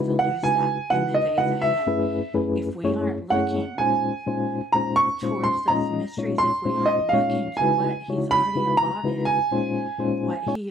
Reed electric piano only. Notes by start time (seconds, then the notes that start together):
Already playing: C#3 G#3 D#4 E4 F#4 B4
0.43 C#3 G#3 D#4 E4 F#4 B4
0.91 C#3 G#3 D#4 E4 F#4 B4
1.38 C#3 G#3 D#4 E4 F#4 B4
1.87 F#2 A3 C#4 E4 G#4 B4
2.34 F#2 A3 C#4 E4 G#4 B4
2.84 F#2 A3 C#4 E4 G#4 C#5
3.31 F#2 A3 C#4 E4 G#4 C#5
3.80 A#2 G#3 C#4 D#4 F4 C5
4.26 A#2 G#3 C#4 D#4 F4 C5
4.74 A#2 G#3 C#4 D#4 F4 C5
5.22 A#2 G#3 C#4 D#4 F4 C5
5.69 A#2 G#3 C#4 D#4 F4 D#5
6.18 A#2 G#3 C#4 D#4 F4 C#5
6.65 A#2 G#3 C#4 D#4 F4 C5
7.12 A#2 G#3 C#4 D#4 F4 C#5
7.60 C#3 G#3 D#4 E4 F#4 B4
8.09 C#3 G#3 D#4 E4 F#4 C#5
8.55 C#3 G#3 D#4 E4 F#4 B4
9.04 C#3 G#3 D#4 E4 F#4 B4
9.51 A#2 G#3 C#4 D#4 F4 C5
9.99 A#2 G#3 C#4 D#4 F4 C5
10.47 A#2 G#3 C#4 D#4 F4 C#5